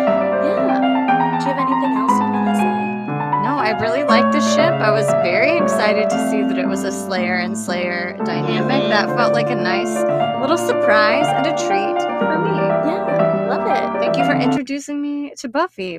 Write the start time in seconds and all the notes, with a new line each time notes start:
0.07 G2 A#3 E5
0.21 D5
0.32 C5
0.44 D5
0.57 F2 E5
0.69 G5
0.82 F5
0.95 A5
1.08 E2 G5
1.20 A#5
1.33 A5
1.45 A#5
1.59 F2 C6
1.72 A#5
1.84 A5
1.96 C6
2.08 G#2 B3 B5
2.21 A5
2.33 G#5
2.46 F5
2.59 B2 G#5
3.08 D3
3.20 A5
3.32 B5
3.45 A5
3.58 B2 G#5
3.70 F5
3.83 E5
3.97 D5
4.08 A2 A3 C#5
4.47 D5
4.58 C#3 E5
4.71 F5
4.84 E5
4.96 D5
5.08 A#2 F3 E5
5.21 F5
5.33 E5
5.47 D5
5.59 G2 A3 C#5
5.72 E5
5.85 D5
5.98 E5
6.11 F2 A3 F5
6.65 G2
7.16 A2
7.68 G2
8.19 D2 A4
8.33 D3
8.45 F4
8.57 A3 C5
8.69 F4 D5
8.82 A3
8.96 F4
9.07 D3 C5
9.19 A2 D5
9.33 D3
9.46 F4
9.58 A3
9.70 F4 F5
9.83 A3
9.96 F4 D5
10.08 D3 E5
10.20 A#2 F5
10.34 A#3
10.46 D4
10.58 F4
10.71 D4 D5
10.83 F4 D5
10.96 D4
11.09 A#3 E5
11.21 D3 F5
11.28 G5
11.34 A#3 F5
11.46 D4
11.59 F4
11.70 D4 G5
11.83 F4
11.96 D4 F5
12.08 A#3 D5
12.21 G2 A#4
12.33 E3
12.45 G4
12.57 A#3 D5
12.69 G4 E5
12.83 A#3
12.95 G4
13.07 E3 D5
13.19 G2 E5
13.32 G3
13.45 G4
13.58 A#3
13.70 G4 G5
13.83 A#3
13.94 G4 D5
14.06 E3 E5
14.19 F2 F5
14.31 D3
14.45 A4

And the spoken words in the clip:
yeah do you have anything else you want to say No, I really liked the ship. I was very excited to see that it was a Slayer and Slayer dynamic. Mhm. That felt like a nice little surprise and a treat for me. yeah love it Thank you for introducing me to Buffy.